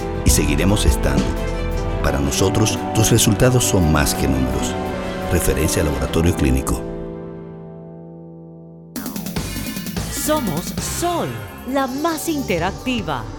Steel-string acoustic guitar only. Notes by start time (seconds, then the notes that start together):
Already playing: E2 E3 A3 B4
0.00 G4
0.28 E2 B4
0.59 G4
0.89 A3
1.18 E3
1.78 G4
2.08 F#2 F#4
2.39 D4
2.70 B3
2.99 F#3
3.62 D4
3.93 F#2 F#4
4.27 D4
4.60 B3
4.93 F#3
5.64 D4
5.99 E2
6.09 E3
6.19 A3
6.29 G4
6.39 B4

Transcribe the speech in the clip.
y seguiremos estando. Para nosotros, tus resultados son más que números. Referencia Laboratorio Clínico. Somos Sol, la más interactiva